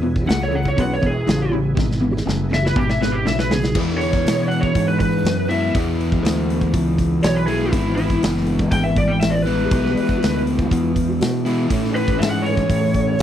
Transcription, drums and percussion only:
0.16 kick
0.29 snare, open hi-hat
0.65 kick
0.78 kick, open hi-hat
1.03 kick
1.28 snare, open hi-hat
1.77 kick, snare
1.91 snare
2.17 snare
2.29 snare
2.53 snare
2.66 snare
2.76 kick
2.90 snare
3.02 snare
3.27 snare
3.39 snare
3.51 snare
3.64 snare
3.75 kick, crash
3.90 snare
4.01 open hi-hat
4.13 kick
4.27 snare, open hi-hat
4.51 open hi-hat
4.63 kick
4.75 kick, open hi-hat
5.00 kick, open hi-hat
5.25 snare, open hi-hat
5.51 open hi-hat
5.75 kick, open hi-hat
6.01 open hi-hat
6.12 kick
6.25 snare, open hi-hat
6.50 open hi-hat
6.61 kick
6.74 kick, open hi-hat
6.98 kick, open hi-hat
7.23 snare, open hi-hat
7.48 open hi-hat
7.73 kick, open hi-hat
7.98 open hi-hat
8.10 kick
8.23 snare, open hi-hat
8.37 snare
8.46 open hi-hat
8.59 kick
8.71 kick, open hi-hat
8.96 kick, open hi-hat
9.21 snare, open hi-hat
9.47 open hi-hat
9.71 kick, open hi-hat
9.86 snare
9.97 open hi-hat
10.09 kick
10.23 snare, open hi-hat
10.47 open hi-hat
10.59 kick
10.71 kick, open hi-hat
10.96 kick, open hi-hat
11.21 snare, open hi-hat
11.46 open hi-hat
11.70 kick, open hi-hat
11.84 snare
11.96 open hi-hat
12.08 kick
12.22 snare, open hi-hat
12.46 open hi-hat
12.57 kick
12.70 kick, open hi-hat
12.94 kick, open hi-hat

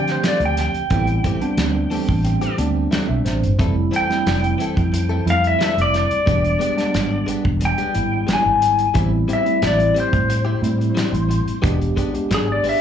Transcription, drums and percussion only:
0.07 snare, closed hi-hat
0.24 snare, closed hi-hat
0.40 closed hi-hat
0.57 snare, closed hi-hat
0.74 closed hi-hat
0.90 kick, closed hi-hat
1.07 closed hi-hat
1.24 kick, closed hi-hat
1.41 closed hi-hat
1.57 snare, closed hi-hat
1.91 open hi-hat
2.09 kick
2.25 closed hi-hat
2.42 closed hi-hat
2.58 closed hi-hat
2.92 snare, closed hi-hat
3.26 snare, closed hi-hat
3.43 closed hi-hat
3.59 kick, closed hi-hat
3.93 closed hi-hat
4.11 snare, closed hi-hat
4.27 snare, closed hi-hat
4.44 closed hi-hat
4.60 closed hi-hat
4.77 kick, closed hi-hat
4.94 closed hi-hat
5.27 closed hi-hat
5.44 closed hi-hat
5.61 snare, closed hi-hat
5.78 closed hi-hat
5.94 snare, closed hi-hat
6.11 closed hi-hat
6.27 kick, closed hi-hat
6.44 closed hi-hat
6.61 closed hi-hat
6.78 snare, closed hi-hat
6.94 snare, closed hi-hat
7.28 closed hi-hat
7.45 kick
7.61 closed hi-hat
7.78 closed hi-hat
7.95 closed hi-hat
8.28 snare, closed hi-hat
8.62 closed hi-hat
8.79 closed hi-hat
8.95 kick, closed hi-hat
9.29 closed hi-hat
9.46 closed hi-hat
9.62 snare, closed hi-hat
9.80 closed hi-hat
9.96 closed hi-hat
10.13 kick, closed hi-hat
10.30 closed hi-hat
10.64 closed hi-hat
10.81 closed hi-hat
10.97 snare, closed hi-hat
11.14 closed hi-hat
11.31 closed hi-hat
11.48 closed hi-hat
11.64 kick, closed hi-hat
11.81 closed hi-hat
11.97 kick, closed hi-hat
12.15 closed hi-hat
12.31 snare, closed hi-hat
12.64 open hi-hat

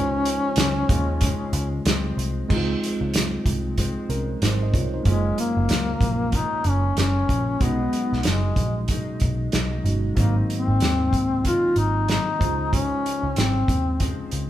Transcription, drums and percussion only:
0.25 closed hi-hat
0.56 snare, closed hi-hat
0.89 kick, closed hi-hat
1.21 kick, closed hi-hat
1.53 closed hi-hat
1.85 snare, closed hi-hat
2.19 closed hi-hat
2.50 kick, crash
2.84 closed hi-hat
3.14 snare, closed hi-hat
3.46 kick, closed hi-hat
3.78 kick, closed hi-hat
4.10 closed hi-hat
4.42 snare, closed hi-hat
4.74 kick, closed hi-hat
5.05 kick, closed hi-hat
5.38 closed hi-hat
5.69 snare, closed hi-hat
6.01 kick, closed hi-hat
6.32 kick, closed hi-hat
6.64 closed hi-hat
6.97 snare, closed hi-hat
7.29 kick, closed hi-hat
7.61 kick, closed hi-hat
7.93 closed hi-hat
8.13 snare
8.23 snare, closed hi-hat
8.56 kick, closed hi-hat
8.88 kick, closed hi-hat
9.20 kick, closed hi-hat
9.52 snare, closed hi-hat
9.86 closed hi-hat
10.17 kick, closed hi-hat
10.50 closed hi-hat
10.80 snare, closed hi-hat
11.13 kick, closed hi-hat
11.45 kick, closed hi-hat
11.76 closed hi-hat
12.08 snare, closed hi-hat
12.41 kick, closed hi-hat
12.73 kick, closed hi-hat
13.06 closed hi-hat
13.36 snare, closed hi-hat
13.68 kick, closed hi-hat
14.00 kick, closed hi-hat
14.31 closed hi-hat

